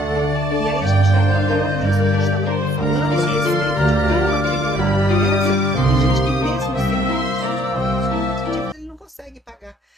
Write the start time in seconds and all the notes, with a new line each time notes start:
Already playing: D3 A3 A4 D5 F#5 A6
0.00 D4
0.15 D3 D4 A4 D5
0.33 D4 A5
0.50 D3 D4 A4 A5
0.67 A3
0.81 G1 G2 A#3 D5 G5 G6
0.99 A#3
1.15 D3 D4 A#4 C5
1.33 G4 F5
1.49 D3 D4 A#4 D#5
1.66 D3
1.82 G1 G2 A#4 D5
1.98 A#3
2.13 D3 D4 G4 A#4
2.31 G4
2.46 D3 D4 A#4 C5
2.63 D3
2.79 D2 D3 A#3 A#4 D5 A#5 F6
2.95 D4
3.11 F3 F4 D5 D6
3.28 A#4
3.44 F3 F4 A4 D5 C6
3.61 A#3
3.77 D2 D3 G4 A#5
3.93 D4
4.09 F3 F4 D5
4.27 A#4 D6
4.43 F3 F4 D5 D6
4.60 A#3
4.76 G1 G2 G3 G4 D5 B5 F6
4.92 G3
5.09 G3 D4 F4 D5 D#6
5.27 F4
5.44 G3 D4 F4 D5 D6
5.60 D3
5.74 C2 C3 A#3 A4 C5 C6 D#6
5.91 A#3
6.08 A#3 C4 D#4 G4 A#4
6.26 D#4 D#6
6.42 A#3 C4 D#4 A#4 C5 D#6
6.59 G3 A5
6.74 C2 C3 A#3 C5 E5 G5 E6
6.91 A#3
7.08 A#3 C4 E4 A#4 C6
7.26 E4
7.42 A#3 C4 E4 A#4 D5 A#5
7.60 G3
7.76 C2 C3 C5 G5
7.92 A#3
8.09 A#3 C4 E4 A#4 E5 A5
8.28 E4
8.45 A#3 C4 E4 A#4 D5 G5
8.64 G3